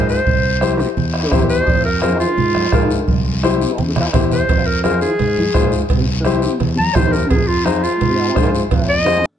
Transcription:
Already playing: fingered electric bass G#2, upright piano F4 G#4 A#4
0.09 clarinet C5, short guiro
0.26 fingered electric bass C2, bombo low, long guiro
0.61 upright piano E4 G4 C5, bombo rim, high conga, short guiro
0.80 short guiro
0.97 fingered electric bass E2, low conga, long guiro
1.14 bombo rim
1.31 fingered electric bass E2, upright piano E4 G4 C5, bombo low, bombo rim, high conga, short guiro
1.49 clarinet C5, short guiro
1.67 fingered electric bass F2, bombo low, long guiro
1.85 clarinet A#4
2.02 upright piano F4 G#4 C5, clarinet A#4, bombo rim, high conga, short guiro
2.20 clarinet F4, short guiro
2.37 fingered electric bass G#2, low conga, long guiro
2.55 bombo rim, high conga
2.72 fingered electric bass G#2, upright piano F4 G#4 A#4, bombo low, bombo rim, high conga, low conga, short guiro
2.91 short guiro
3.08 fingered electric bass C2, bombo low, high conga, long guiro
3.25 high conga
3.43 upright piano E4 G4 C5, bombo rim, high conga, short guiro
3.62 short guiro
3.78 fingered electric bass E2, low conga, long guiro
3.96 bombo rim, low conga
4.13 fingered electric bass E2, upright piano E4 G4 C5, bombo low, bombo rim, low conga, short guiro
4.31 clarinet C5, low conga, short guiro
4.49 fingered electric bass F2, bombo low, cowbell, long guiro
4.66 clarinet A#4
4.84 upright piano F4 G#4 C5, clarinet A#4, bombo rim, high conga, short guiro
5.01 clarinet G#4, short guiro
5.19 fingered electric bass G#2, cowbell, low conga, long guiro
5.38 high conga
5.54 fingered electric bass G#2, upright piano F4 G#4 C5, bombo low, bombo rim, high conga, short guiro
5.72 short guiro
5.89 fingered electric bass C2, bombo low, cowbell, long guiro
6.24 upright piano E4 G4 C5, bombo rim, high conga, short guiro
6.42 short guiro
6.60 fingered electric bass E2, cowbell, low conga, long guiro
6.78 clarinet A#5, high conga
6.95 fingered electric bass E2, upright piano E4 G4 C5, clarinet C5, bombo low, bombo rim, high conga, low conga, short guiro
7.13 clarinet A#4, short guiro
7.30 fingered electric bass F2, clarinet G#4, bombo low, cowbell, long guiro
7.47 clarinet F4
7.65 clarinet D#4, upright piano F4 G#4 C5, bombo rim, high conga, short guiro
7.83 clarinet F4, short guiro
8.01 fingered electric bass G#2, cowbell, low conga, long guiro
8.35 fingered electric bass G#2, upright piano F4 G#4 C5, bombo low, bombo rim, high conga, low conga, short guiro
8.55 short guiro
8.71 fingered electric bass F2, bombo low, cowbell, low conga, long guiro
8.89 clarinet D#5
9.06 upright piano F4 G#4 C5, bombo rim, high conga, short guiro

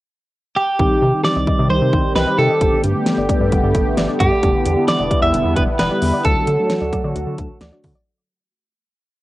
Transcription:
0.56 clean electric guitar G4
0.79 analog synth bass C2, synth pluck D#3, analog synth pad D#3 G3 C4 G4, analog polysynth G3 C4 D#4 G4, kick
0.91 synth pluck D#3
1.02 analog synth bass C3, synth pluck D#3
1.13 analog polysynth G3 C4 D#4 G4
1.24 clean electric guitar D5, snare
1.36 analog synth bass C2, synth pluck D#5
1.47 analog polysynth G3 C4 D#4 G4, synth pluck D#5, kick
1.59 analog synth bass C3, synth pluck D#5
1.70 analog synth bass C2, synth pluck D#3, clean electric guitar C5
1.82 analog synth bass C3, synth pluck D#3
1.93 analog synth bass C2, synth pluck D#3, kick
2.16 analog synth bass C2, clean electric guitar B4, synth pluck D#5, snare
2.27 analog polysynth G3 C4 D#4 G4, synth pluck D#5
2.38 analog synth bass C3, synth pluck D#3, clean electric guitar A4
2.50 synth pluck D#5
2.61 analog synth bass G1, analog synth pad D3 A3 B3, synth pluck D3, analog polysynth G3 B3 D4 G4, kick, closed hi-hat
2.72 synth pluck D3
2.84 analog synth bass G2, synth pluck D3, closed hi-hat
2.95 analog polysynth G3 B3 D4 G4
3.06 snare, closed hi-hat
3.18 analog synth bass G1, synth pluck D5
3.29 analog polysynth G3 B3 D4 A4, synth pluck D5, kick, closed hi-hat
3.40 analog synth bass G2, synth pluck D5
3.52 analog synth bass G1, synth pluck D3, kick, closed hi-hat
3.63 analog synth bass G2, synth pluck D3
3.75 analog synth bass G1, synth pluck D3, kick, closed hi-hat
3.97 analog synth bass G1, synth pluck D5, snare, closed hi-hat
4.09 analog polysynth G3 B3 D4 G4, synth pluck D5
4.20 analog synth bass G2, synth pluck D3, clean electric guitar G4, kick, closed hi-hat
4.31 synth pluck D5
4.43 analog synth bass E1, synth pluck D3, analog polysynth G3 B3 E4 G4, analog synth pad G3 B3 E4, kick, closed hi-hat
4.54 synth pluck D3
4.65 analog synth bass E2, synth pluck D3, closed hi-hat
4.77 analog polysynth G3 B3 E4 G4
4.88 clean electric guitar D5, snare, closed hi-hat
5.00 analog synth bass E1, synth pluck D5
5.11 analog polysynth G3 B3 E4 G4, synth pluck D5, kick, closed hi-hat
5.22 analog synth bass E2, synth pluck D5, clean electric guitar E5
5.34 analog synth bass E1, synth pluck D3, closed hi-hat
5.45 analog synth bass E2, synth pluck D3
5.56 analog synth bass E1, synth pluck D3, clean electric guitar B4, kick, closed hi-hat
5.79 analog synth bass E1, clean electric guitar B4, synth pluck D5, snare, closed hi-hat
5.91 analog polysynth G3 B3 E4 G4, synth pluck D5
6.02 analog synth bass E2, synth pluck D3, open hi-hat
6.13 synth pluck D5
6.25 analog synth bass D2, synth pluck D3, analog polysynth F#3 A3 D4 F#4, analog synth pad F#3 A3 F#4, clean electric guitar A4, kick, closed hi-hat
6.36 synth pluck D3
6.47 analog synth bass D3, synth pluck D3, closed hi-hat
6.59 analog polysynth F#3 A3 D4 A4
6.70 snare, closed hi-hat
6.81 analog synth bass D2, synth pluck D5
6.93 analog polysynth F#3 A3 D4 A4, synth pluck D5, kick, closed hi-hat
7.04 analog synth bass D3, synth pluck D5
7.15 analog synth bass D2, synth pluck D3, closed hi-hat
7.27 analog synth bass D3, synth pluck D3
7.38 analog synth bass D2, synth pluck D3, kick, closed hi-hat
7.61 analog synth bass D2, synth pluck D5, snare, closed hi-hat
7.72 analog polysynth F#3 A3 D4 F#4, synth pluck D5
7.84 synth pluck D3, analog synth bass D3, kick, open hi-hat
7.95 synth pluck D5

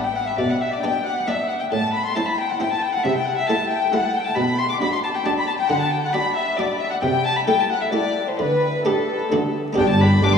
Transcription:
Already playing: harpsichord B3 D4 D5, viola section D4, violin section B4
0.03 violin section G5, violin G5
0.15 violin F#5, violin section F#5
0.27 violin section E5, violin E5
0.38 harpsichord B2, cello section B2, violin section D5, violin D5
0.49 violin section F#5, violin F#5
0.61 violin section E5, violin E5
0.71 violin section D5, violin D5
0.80 harpsichord B3 D4 D5, viola section D4, violin section B4 G5, violin G5
1.05 violin section F#5, violin F#5
1.26 harpsichord B3 D4 D5, viola section D4, violin section B4 E5, violin E5
1.48 violin section F#5, violin F#5
1.60 violin section G5, violin G5
1.71 harpsichord A2, cello section A2, violin A5, violin section A5
1.93 violin B5, violin section B5
2.05 violin C6, violin section C6
2.16 harpsichord C4 E4 C5, viola section E4, violin section C5 A5, violin A5
2.26 violin B5, violin section B5
2.38 violin G5, violin section G5
2.49 violin F#5, violin section F#5
2.60 harpsichord C4 E4 C5, viola section E4, violin section C5 G5, violin G5
2.72 violin A5, violin section A5
2.82 violin G5, violin section G5
2.93 violin F#5, violin section F#5
3.04 cello section C3, harpsichord C3, violin E5, violin section E5
3.15 violin G5, violin section G5
3.25 violin F#5, violin section F#5
3.37 violin E5, violin section E5
3.47 harpsichord A3 E4 C5, viola section E4, violin section A4 A5, violin A5
3.70 violin G5, violin section G5
3.92 harpsichord A3 E4 C5, viola section E4, violin section A4 F#5, violin F#5
4.14 violin G5, violin section G5
4.24 violin A5, violin section A5
4.35 harpsichord B2, cello section B2, violin B5
4.40 violin section B5
4.58 violin C6, violin section C6
4.70 violin D6, violin section D6
4.80 viola section D4, harpsichord F#4 D5, violin section F#4 B5, violin B5
4.93 violin C6, violin section C6
5.04 violin A5, violin section A5
5.15 violin G5, violin section G5
5.25 viola section D4, harpsichord F#4 D5, violin section F#4 A5, violin A5
5.38 violin B5, violin section B5
5.48 violin A5, violin section A5
5.59 violin G5, violin section G5
5.68 harpsichord D3, cello section D3, violin F#5, violin section F#5
5.80 violin A5, violin section A5
5.91 violin G5, violin section G5
6.02 violin F#5, violin section F#5
6.13 viola section D4, harpsichord F#4 D5, violin section F#4 B5, violin B5
6.35 violin E5, violin section E5
6.57 viola section D4, violin section F#4 D5, harpsichord F#4 D5, violin D5
6.79 violin E5, violin section E5
6.91 violin F#5, violin section F#5
7.01 harpsichord C3, cello section C3, violin G5, violin section G5
7.25 violin A5, violin section A5
7.36 violin B5, violin section B5
7.47 harpsichord A3 E4 A4, viola section E4, violin G5, violin section G5
7.59 violin section A5, violin A5
7.70 violin F#5, violin section F#5
7.82 violin E5, violin section E5
7.92 harpsichord A3 E4 A4, viola section E4, violin section A4 D5, violin D5
8.28 violin section C5, violin C5
8.39 harpsichord D3, cello section D3, violin B4, violin section B4
8.85 harpsichord A3 D4 G4, viola section D4, violin section G4 A4, violin A4
9.32 harpsichord D3 A3 D4 F#4, cello section D3, viola section D4, violin section F#4
9.73 harpsichord B3 D4 G4
9.77 double bass section G1, harpsichord G2, cello section G2, viola section D4, violin section G4 G5, violin G5
9.89 violin A5, violin section A5
10.00 viola section D4, violin section G4 B5, violin B5
10.22 double bass section G1, harpsichord G2, cello section G2, viola section D4, violin section G4 D6, violin D6

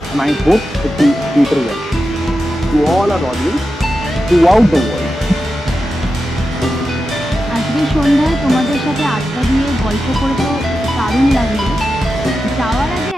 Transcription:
Already playing: distorted electric guitar G2 D3 G3
0.04 picked electric bass G1, ride
0.27 picked electric bass G1, clean electric guitar G3 A3 D4 G4, lead electric guitar G4, ride
0.40 kick
0.50 picked electric bass G1, clean electric guitar G3 A3 D4 G4, lead electric guitar B4, ride
0.74 picked electric bass G1, lead electric guitar C#5, kick, ride
0.97 picked electric bass G1, distorted electric guitar G2 D3 G3, lead electric guitar E5, snare, ride
1.20 picked electric bass G1, distorted electric guitar G2 D3 G3, clean electric guitar G3 A3 D4 G4, ride
1.44 picked electric bass G1, clean electric guitar G3 A3 D4 G4, lead electric guitar C#5, ride
1.67 picked electric bass G1, ride
1.71 lead electric guitar G4
1.91 picked electric bass E1, distorted electric guitar E2 B2 E3, lead electric guitar E4, kick, ride
2.14 picked electric bass E1, clean electric guitar E3 G#3 B3 E4, ride
2.28 kick
2.38 picked electric bass E1, clean electric guitar E3 G#3 B3 E4, ride
2.62 kick, ride
2.85 picked electric bass E1, snare, ride
3.08 picked electric bass E1, distorted electric guitar E2 B2 E3, clean electric guitar E3 G#3 B3 E4, ride
3.32 picked electric bass E1, distorted electric guitar E2 B2 E3, clean electric guitar E3 G#3 B3 E4, ride
3.57 picked electric bass C#2, ride
3.79 picked electric bass D2, distorted electric guitar D3 A3 D4, kick, ride
3.84 lead electric guitar A5
4.02 picked electric bass D2, clean electric guitar D3 A3 D4 F#4, ride
4.06 lead electric guitar E5
4.16 kick
4.26 picked electric bass D2, clean electric guitar D3 A3 D4 F#4, lead electric guitar B4, ride
4.51 picked electric bass D2, kick, ride
4.73 picked electric bass D2, lead electric guitar D5, snare, ride
4.96 picked electric bass D2, clean electric guitar D3 A3 D4 F#4, distorted electric guitar D3 A3 D4, ride
5.19 picked electric bass D2, clean electric guitar D3 A3 D4 F#4, distorted electric guitar D3 A3 D4, kick, ride
5.42 picked electric bass D2, ride
5.67 picked electric bass E1, distorted electric guitar E2 B2 E3, kick, ride
5.90 picked electric bass E1, ride
6.03 kick
6.14 picked electric bass E1, ride
6.36 distorted electric guitar E2 B2 E3, kick, ride
6.50 snare
6.61 picked electric bass E1, lead electric guitar G4, snare, ride
6.84 picked electric bass E1, distorted electric guitar E2 B2 E3, ride
6.89 lead electric guitar B4
7.08 picked electric bass G#1, distorted electric guitar E2 B2 E3, lead electric guitar D5, ride
7.31 picked electric bass G1, distorted electric guitar G2 D3 G3, kick, ride
7.36 lead electric guitar E5
7.55 picked electric bass G1, ride
7.78 picked electric bass G1, ride
7.91 kick
8.02 picked electric bass G1, distorted electric guitar G2 D3 G3, lead electric guitar D5, ride
8.26 picked electric bass G1, lead electric guitar E5, kick, ride
8.47 picked electric bass G1, distorted electric guitar G2 D3 G3, snare, ride
8.52 lead electric guitar D5
8.71 picked electric bass G1, distorted electric guitar G2 D3 G3, lead electric guitar B4, ride
8.96 picked electric bass G1, lead electric guitar A4, ride
9.20 picked electric bass G1, ride
9.41 picked electric bass E1, distorted electric guitar E2 B2 E3, kick, ride
9.67 picked electric bass E1, ride
9.79 kick
9.90 picked electric bass E1, ride
10.12 distorted electric guitar E2 B2 E3, lead electric guitar B5, kick, ride
10.37 picked electric bass E1, lead electric guitar G5, snare, ride
10.59 picked electric bass E1, distorted electric guitar E2 B2 E3, ride
10.64 lead electric guitar E5
10.83 picked electric bass E1, distorted electric guitar E2 B2 E3, ride
10.88 lead electric guitar B5
11.07 picked electric bass C#2, ride
11.11 lead electric guitar G5
11.29 picked electric bass D2, distorted electric guitar D3 A3 D4, kick, ride
11.34 lead electric guitar E5
11.54 picked electric bass D2, ride
11.59 lead electric guitar B5
11.66 kick
11.77 picked electric bass D2, lead electric guitar A5, ride
12.00 picked electric bass A#1, distorted electric guitar D3 A3 D4, kick, ride
12.05 lead electric guitar E5
12.14 snare
12.23 picked electric bass B1, distorted electric guitar B2 F#3 B3, snare, ride
12.28 lead electric guitar D#5
12.48 picked electric bass B1, ride
12.72 picked electric bass B1, kick, ride
12.95 picked electric bass F#2, distorted electric guitar B2 F#3 B3, ride

